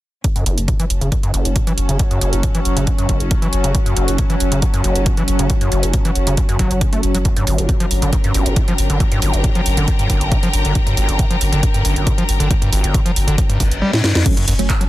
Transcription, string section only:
0.24 7.25 C#4 loud
0.42 7.25 A4 medium
0.60 7.25 A5 medium
0.96 7.25 F#5 medium
7.25 13.82 D3 medium
7.58 13.82 A#4 medium
7.86 13.82 A#5 medium
8.03 13.82 G5 medium
14.26 14.88 C#4 medium
14.64 14.88 A4 medium

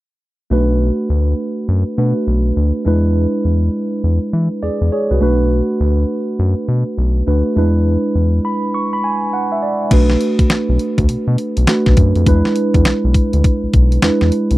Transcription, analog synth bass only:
0.51 0.91 B1 medium
1.10 1.34 D2 medium
1.68 1.84 F#2 loud
1.98 2.13 B2 medium
2.27 2.52 B1 medium
2.57 2.72 D2 medium
2.86 3.27 E2 loud
3.45 3.70 E2 medium
4.04 4.19 E2 medium
4.33 4.49 E3 medium
4.63 4.70 E2 soft
4.81 4.90 E2 medium
5.11 5.20 C2 medium
5.21 5.62 B1 medium
5.80 6.05 D2 medium
6.39 6.55 F#2 loud
6.68 6.84 B2 medium
6.98 7.23 B1 medium
7.27 7.43 D2 medium
7.56 7.97 E2 loud
8.15 8.40 E2 medium
9.91 10.16 B1 loud
10.39 10.44 B1 soft
10.69 10.78 B1 medium
10.98 11.07 D2 medium
11.09 11.17 B2 soft
11.27 11.37 B2 medium
11.57 11.66 B1 medium
11.87 11.96 B1 medium
11.97 12.13 F#2 medium
12.16 12.25 F2 medium
12.27 12.43 E2 loud
12.75 12.84 E2 medium
12.86 12.93 B1 soft
13.04 13.13 B1 loud
13.33 13.43 D2 medium
13.63 13.67 B1 soft
13.74 13.99 B1 medium
14.03 14.11 E2 soft
14.22 14.31 E2 medium
14.51 14.58 C2 medium

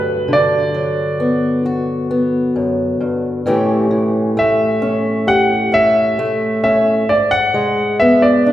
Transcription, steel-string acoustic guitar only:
0.00 2.55 G2 medium
0.00 0.27 D3 medium
0.00 0.73 F#3 soft
0.28 3.45 D3 medium
0.74 3.45 F#3 soft
1.20 2.09 B3 soft
1.66 3.41 F#4 soft
2.11 3.40 B3 soft
2.56 3.00 F#2 medium
3.01 3.46 G2 soft
3.46 7.08 A2 medium
3.46 3.90 E3 soft
3.46 4.36 A3 soft
3.46 4.81 C#4 soft
3.46 5.26 G4 medium
3.91 7.03 E3 medium
4.37 6.18 A3 soft
4.82 5.71 C#4 medium
5.27 7.03 G4 medium
5.72 6.62 C#4 soft
6.19 7.04 A3 medium
6.64 7.03 C#4 soft
7.09 8.52 G#2 medium
7.54 8.52 G#3 medium
8.01 8.52 B3 soft
8.46 8.52 D4 soft

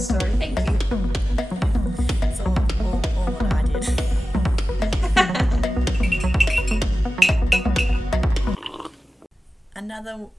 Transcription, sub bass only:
0.10 0.18 B1 medium
0.33 0.42 A1 loud
0.44 0.54 F#1 loud
0.57 0.65 B1 medium
0.91 1.29 F#1 medium
1.28 1.36 B1 medium
1.75 1.83 B1 medium
1.98 2.07 B1 medium
2.22 2.31 A1 loud
2.33 2.43 F#1 loud
2.46 2.82 B1 medium
2.80 2.90 F#1 medium
2.93 3.02 F#1 medium
3.40 3.58 F#1 loud
3.64 3.72 B1 medium
3.87 3.96 B1 medium
4.11 4.20 A1 loud
4.22 4.32 F#1 loud
4.35 4.43 B1 medium
4.69 5.07 F#1 medium
5.05 5.14 B1 loud
5.53 5.61 B1 medium
5.76 5.85 B1 medium
6.00 6.09 A1 loud
6.11 6.21 F#1 loud
6.24 6.32 B1 medium
6.58 6.96 F#1 medium
6.94 7.03 B1 loud
7.42 7.50 B1 medium
7.65 7.74 B1 medium
7.89 7.98 A1 loud
8.00 8.10 F#1 loud
8.13 8.21 B1 medium
8.47 8.55 F#1 medium

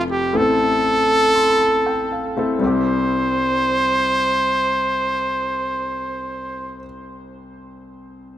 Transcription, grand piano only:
0.00 0.30 F1 medium
0.00 0.30 F2 medium
0.00 0.33 A3 medium
0.00 0.35 C4 medium
0.00 0.35 F4 medium
0.00 0.35 A4 medium
0.33 2.33 A1 soft
0.33 2.33 A2 soft
0.33 1.23 A3 medium
0.33 0.40 B3 soft
0.33 1.23 E4 medium
0.33 1.24 A4 medium
0.40 1.26 C4 medium
1.35 1.49 C6 medium
1.50 1.60 B5 soft
1.60 1.84 A5 medium
1.86 2.10 G5 soft
2.12 2.36 F5 medium
2.36 2.59 A3 medium
2.36 2.59 C4 medium
2.36 2.60 E4 medium
2.36 2.60 A4 medium
2.36 2.61 E5 soft
2.59 6.79 C2 medium
2.59 6.76 G3 medium
2.59 6.78 C4 medium
2.64 6.81 E4 medium
2.64 6.83 G4 medium

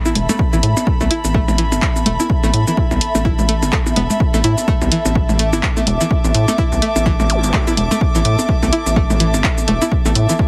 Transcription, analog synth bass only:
0.15 0.27 E1 loud
0.53 0.61 A1 loud
0.63 0.74 A2 loud
1.01 1.09 C2 medium
1.25 1.43 A1 medium
1.48 1.74 A1 medium
1.72 1.80 G1 loud
2.06 2.17 E1 medium
2.44 2.52 A1 loud
2.54 2.65 A2 loud
2.91 2.99 C2 loud
3.15 3.34 A1 medium
3.39 3.64 A1 medium
3.63 3.71 G1 loud
3.96 4.08 E1 loud
4.34 4.42 A1 loud
4.44 4.55 A2 loud
4.82 4.90 C2 loud
5.05 5.24 A1 medium
5.29 5.55 A1 loud
5.53 5.61 G1 loud
5.87 5.98 E1 loud
6.25 6.33 A1 loud
6.34 6.46 A2 loud
6.72 6.80 C2 medium
6.96 7.15 A1 medium
7.20 7.45 A1 loud
7.44 7.52 G1 loud
7.77 7.89 E1 loud
8.15 8.23 A1 loud
8.25 8.36 A2 loud
8.63 8.71 C2 loud
8.86 9.05 A1 medium
9.10 9.36 A1 loud
9.34 9.42 G1 loud
9.68 9.79 E1 medium
10.05 10.14 A1 loud
10.15 10.27 A2 loud

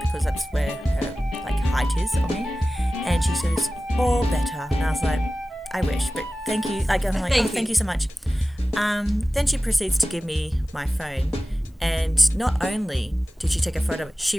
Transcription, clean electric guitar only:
0.03 muted clean electric guitar stroke soft
0.20 muted clean electric guitar stroke soft
0.35 muted clean electric guitar stroke soft
0.67 0.82 G#3 medium
0.67 0.83 D4 medium
0.67 0.83 G4 medium
0.84 muted clean electric guitar stroke medium
1.00 muted clean electric guitar stroke soft
1.18 muted clean electric guitar stroke soft
1.32 1.47 G#3 medium
1.32 1.48 D4 medium
1.32 1.48 G4 medium
1.49 1.62 G#3 medium
1.49 1.63 D4 medium
1.49 1.63 G4 medium
1.63 1.83 B3 medium
1.63 1.83 C#4 medium
1.63 1.84 G4 loud
1.96 muted clean electric guitar stroke soft
2.12 2.28 B3 medium
2.12 2.27 C#4 medium
2.12 2.26 A4 medium
2.29 muted clean electric guitar stroke soft
2.44 2.59 B3 medium
2.44 2.60 C#4 medium
2.44 2.62 A4 medium
2.78 muted clean electric guitar stroke soft
2.93 3.14 B3 medium
2.93 3.10 C#4 loud
2.93 3.09 G4 loud
3.11 muted clean electric guitar stroke soft
3.26 3.41 B3 medium
3.26 3.41 C#4 medium
3.26 3.41 G4 medium
3.58 muted clean electric guitar stroke soft
3.76 muted clean electric guitar stroke soft
3.89 4.05 B3 medium
3.89 4.05 C#4 medium
3.89 4.05 G4 medium
4.06 4.21 B3 medium
4.06 4.21 C#4 medium
4.06 4.20 G4 medium
4.22 4.44 B3 loud
4.22 4.45 C#4 loud
4.22 4.45 G4 loud
4.72 4.95 B3 medium
4.72 4.94 C#4 loud
4.72 4.93 A4 loud
5.03 5.26 B3 loud
5.03 5.25 C#4 loud
5.03 5.25 A4 loud
5.83 6.05 B3 loud
5.83 6.06 C#4 medium
5.83 6.06 G4 loud

